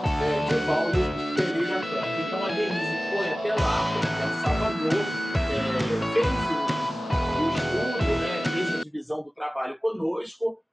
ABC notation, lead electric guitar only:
X:1
M:4/4
L:1/8
Q:1/4=136
K:Dlyd
V:1 name="Lead electric guitar"
A2 f2 e2 f f | e e2 g a3 z | B2 f2 e2 f2 | e2 z c B3 z |
B2 f2 e2 f2 |]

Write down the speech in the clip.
é, Divaldo Pereira Franco. Então a Denise foi até lá, foi até o Salvador, é, fez o, o, o, estudo, né, fez a divisão do trabalho conosco.